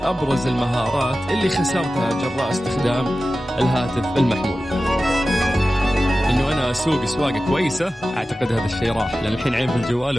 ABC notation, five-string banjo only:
X:1
M:4/4
L:1/8
Q:"Swing" 1/4=218
K:B
V:1 name="Five-string banjo"
[B,DF] D B F B, D F, D | C F F F C F F, F | F C F F C F C F | B, D B F B, D F, D |
C2 C F, F F F F | F C F F C F F F | B, D B F B, D F, D | z2 [B,DF] z3 [B,DF] z |
z2 [B,EG] z3 [B,EG] z |]